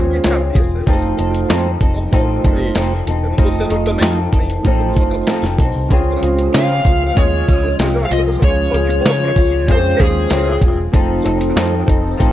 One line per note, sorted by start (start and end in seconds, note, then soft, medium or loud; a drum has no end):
0.00 0.18 D#2 medium
0.00 0.41 G#3 medium
0.00 0.24 C4 soft
0.00 0.41 C#4 medium
0.00 0.24 F4 soft
0.00 0.42 F4 medium
0.00 0.23 G#4 medium
0.00 0.42 C5 medium
0.24 0.50 C#2 loud
0.24 0.56 C#3 medium
0.24 0.56 C4 medium
0.24 0.55 F4 medium
0.24 0.54 G#4 medium
0.24 snare loud
0.24 closed hi-hat medium
0.55 0.80 E1 medium
0.55 0.86 C4 medium
0.55 0.87 F4 soft
0.55 0.86 G#4 medium
0.55 kick loud
0.55 closed hi-hat medium
0.86 1.12 F1 medium
0.86 1.18 F3 medium
0.86 1.67 A3 medium
0.86 1.19 C4 medium
0.86 1.68 D#4 medium
0.86 1.18 D#4 medium
0.86 1.68 F4 medium
0.86 1.16 A4 medium
0.86 0.94 B4 medium
0.86 kick loud
0.86 closed hi-hat medium
0.95 1.72 C5 loud
1.17 1.44 F1 medium
1.17 1.48 C4 soft
1.17 1.49 D#4 medium
1.17 1.49 A4 medium
1.17 closed hi-hat medium
1.35 closed hi-hat soft
1.48 1.75 F2 medium
1.48 1.80 F3 medium
1.48 1.81 C4 medium
1.48 1.81 D#4 medium
1.48 1.80 A4 medium
1.48 snare loud
1.48 closed hi-hat medium
1.81 2.06 F1 medium
1.81 2.12 C4 soft
1.81 2.12 D#4 medium
1.81 2.12 A4 medium
1.81 kick medium
1.81 closed hi-hat medium
2.11 2.38 A1 medium
2.11 2.44 F3 medium
2.11 2.93 A3 medium
2.11 2.44 C4 medium
2.11 2.93 D#4 medium
2.11 2.44 D#4 medium
2.11 2.93 F4 medium
2.11 2.43 A4 medium
2.11 2.94 C5 medium
2.11 kick medium
2.11 closed hi-hat loud
2.44 2.70 F#1 medium
2.44 2.75 C4 soft
2.44 2.76 D#4 medium
2.44 2.75 A4 medium
2.44 kick medium
2.44 closed hi-hat medium
2.75 3.01 F1 medium
2.75 3.07 F3 medium
2.75 3.07 C4 medium
2.75 3.08 D#4 medium
2.75 3.06 A4 medium
2.75 snare loud
2.75 closed hi-hat medium
3.07 3.32 E1 medium
3.07 3.37 C4 medium
3.07 3.37 D#4 medium
3.07 3.38 A4 medium
3.07 closed hi-hat medium
3.37 3.64 F1 medium
3.37 3.70 F3 medium
3.37 4.19 A3 medium
3.37 3.70 C4 medium
3.37 4.19 D#4 medium
3.37 3.70 D#4 medium
3.37 4.20 F4 medium
3.37 3.69 A4 medium
3.37 4.20 D#5 medium
3.37 kick loud
3.37 closed hi-hat medium
3.70 3.95 F1 medium
3.70 3.99 C4 soft
3.70 4.00 D#4 medium
3.70 4.01 A4 medium
3.70 closed hi-hat medium
3.86 closed hi-hat soft
3.99 4.26 F2 loud
3.99 4.32 F3 medium
3.99 4.33 C4 medium
3.99 4.32 D#4 medium
3.99 4.31 A4 medium
3.99 snare loud
3.99 closed hi-hat medium
4.32 4.58 F1 medium
4.32 4.65 C4 soft
4.32 4.65 D#4 medium
4.32 4.64 A4 medium
4.32 kick medium
4.32 closed hi-hat medium
4.50 closed hi-hat medium
4.63 4.96 A1 medium
4.63 4.96 F3 medium
4.63 5.45 A3 medium
4.63 4.97 C4 medium
4.63 5.45 D#4 medium
4.63 4.96 D#4 medium
4.63 5.45 F4 medium
4.63 5.46 C5 medium
4.63 kick medium
4.63 closed hi-hat medium
4.67 4.94 A4 medium
4.95 5.21 F#1 medium
4.95 5.27 C4 soft
4.95 5.27 D#4 medium
4.95 5.27 A4 medium
4.95 kick medium
4.95 closed hi-hat medium
5.27 5.59 F3 medium
5.27 5.59 C4 medium
5.27 5.58 D#4 medium
5.27 5.57 A4 medium
5.27 snare loud
5.27 closed hi-hat medium
5.43 5.55 F1 medium
5.43 snare soft
5.58 5.71 B1 medium
5.58 5.91 C4 soft
5.58 5.91 D#4 medium
5.58 5.90 A4 medium
5.58 kick medium
5.58 closed hi-hat medium
5.75 5.88 C2 medium
5.87 6.16 C#2 medium
5.87 6.22 C#3 medium
5.87 10.89 F3 medium
5.87 6.70 G#3 medium
5.87 10.90 G#3 medium
5.87 6.70 C#4 medium
5.87 10.89 F4 medium
5.87 6.71 F4 medium
5.87 5.97 B4 medium
5.87 kick loud
5.87 closed hi-hat medium
5.92 6.23 C4 medium
5.92 6.22 F4 medium
5.92 6.21 G#4 medium
5.97 6.75 C5 loud
6.22 6.48 C#2 medium
6.22 6.54 C4 soft
6.22 6.54 F4 medium
6.22 6.54 G#4 medium
6.22 closed hi-hat medium
6.39 closed hi-hat soft
6.54 6.85 C#3 medium
6.54 6.79 C#3 medium
6.54 6.86 C4 medium
6.54 6.86 F4 medium
6.54 6.85 G#4 medium
6.54 7.19 F5 loud
6.54 snare loud
6.54 closed hi-hat medium
6.85 7.10 C#2 medium
6.85 7.18 C4 soft
6.85 7.16 F4 soft
6.85 7.17 G#4 soft
6.85 kick medium
6.85 closed hi-hat medium
7.15 7.42 D#2 medium
7.15 7.48 C#3 medium
7.15 7.96 G#3 medium
7.15 7.97 C#4 medium
7.15 7.97 F4 medium
7.15 7.48 F4 medium
7.15 7.47 G#4 medium
7.15 7.76 C#5 medium
7.15 7.97 D#5 medium
7.15 kick medium
7.15 closed hi-hat medium
7.48 7.73 C#2 medium
7.48 7.79 F4 soft
7.48 7.79 G#4 soft
7.48 kick medium
7.48 closed hi-hat medium
7.79 8.04 C2 medium
7.79 8.11 C4 medium
7.79 8.10 F4 medium
7.79 8.09 G#4 medium
7.79 snare loud
7.79 closed hi-hat loud
8.05 8.11 F5 medium
8.10 8.36 C2 medium
8.10 8.43 C4 soft
8.10 8.42 F4 soft
8.10 8.42 G#4 medium
8.10 8.20 D#5 medium
8.10 closed hi-hat medium
8.41 8.67 C#2 loud
8.41 8.73 C#3 medium
8.41 9.22 G#3 medium
8.41 9.23 C#4 medium
8.41 9.23 F4 medium
8.41 8.72 F4 medium
8.41 9.23 G#4 medium
8.41 8.72 G#4 medium
8.41 9.06 C#5 loud
8.41 kick loud
8.41 closed hi-hat medium
8.73 8.99 C#2 medium
8.73 9.05 F4 soft
8.73 9.05 G#4 medium
8.73 closed hi-hat medium
8.90 closed hi-hat medium
9.05 9.30 C#3 medium
9.05 9.37 C#3 medium
9.05 9.36 F4 medium
9.05 9.36 G#4 medium
9.05 9.71 C#5 medium
9.05 snare loud
9.05 closed hi-hat medium
9.36 9.68 C#2 medium
9.36 9.68 F4 medium
9.36 9.68 G#4 soft
9.36 kick medium
9.36 closed hi-hat medium
9.66 9.93 F2 medium
9.66 10.00 C#3 medium
9.66 10.48 G#3 medium
9.66 10.00 C4 medium
9.66 10.49 C#4 medium
9.66 10.49 F4 medium
9.66 9.99 F4 medium
9.66 9.98 G#4 medium
9.66 10.50 C5 medium
9.66 kick medium
9.66 closed hi-hat loud
9.72 10.02 C5 medium
9.99 10.25 D#2 medium
9.99 10.30 C4 soft
9.99 10.31 F4 soft
9.99 10.31 G#4 medium
9.99 10.59 G#4 medium
9.99 kick medium
9.99 closed hi-hat medium
10.30 10.56 C#2 medium
10.30 10.62 C#3 medium
10.30 10.63 C4 medium
10.30 10.63 F4 medium
10.30 10.61 G#4 medium
10.30 snare loud
10.30 closed hi-hat loud
10.61 10.87 E1 medium
10.61 10.94 F4 soft
10.61 10.94 G#4 medium
10.61 kick medium
10.61 closed hi-hat medium
10.66 10.92 C4 soft
10.92 11.19 F1 loud
10.92 11.25 F3 medium
10.92 12.31 F3 medium
10.92 11.74 A3 medium
10.92 11.25 C4 medium
10.92 12.31 C4 medium
10.92 11.75 D#4 medium
10.92 11.24 D#4 medium
10.92 12.31 D#4 medium
10.92 11.75 F4 medium
10.92 12.31 A4 medium
10.92 11.23 A4 medium
10.92 11.75 C5 medium
10.92 kick loud
10.92 closed hi-hat medium
11.24 11.51 F1 loud
11.24 11.55 C4 medium
11.24 11.57 D#4 medium
11.24 11.56 A4 medium
11.24 closed hi-hat medium
11.41 closed hi-hat medium
11.56 11.82 F2 medium
11.56 11.88 F3 medium
11.56 11.88 C4 medium
11.56 11.87 D#4 medium
11.56 11.85 A4 medium
11.56 snare loud
11.56 closed hi-hat medium
11.86 12.13 F1 loud
11.86 12.18 C4 medium
11.86 12.18 D#4 medium
11.86 12.18 A4 medium
11.86 kick medium
11.86 closed hi-hat medium
12.17 12.31 A1 medium
12.17 12.31 F3 medium
12.17 12.31 A3 medium
12.17 12.31 C4 medium
12.17 12.31 D#4 medium
12.17 12.31 F4 medium
12.17 12.31 A4 medium
12.17 12.31 C5 medium
12.17 kick medium
12.17 closed hi-hat loud